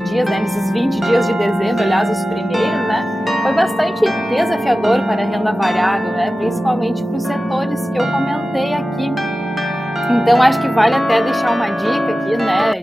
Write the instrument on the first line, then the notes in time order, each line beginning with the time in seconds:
church bells
Already playing: C5 A5
0.27 G3 G5
1.02 F3 C5 F5
1.78 G3 F5
2.54 A3 A5
3.27 A#3 D5 A#5
4.06 A3 G5
4.84 G3 F5
5.62 A3 D5 A5
6.42 F3
7.25 A3 C#5
8.00 D3 F5
8.77 D4
9.17 G5
9.57 D4 D5 G5
9.96 F5
10.35 A3 E5
10.92 C#5
11.10 E4 D5
11.28 C#5
11.47 D5
11.85 E4 C#5
12.40 E5
12.59 A#3 D5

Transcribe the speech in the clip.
dias, né, nesses 20 dias de dezembro, aliás, os primeiros, né, foi bastante desafiador para a renda variável, né, principalmente para os setores que eu comentei aqui, Então, acho que vale até deixar uma dica aqui, né,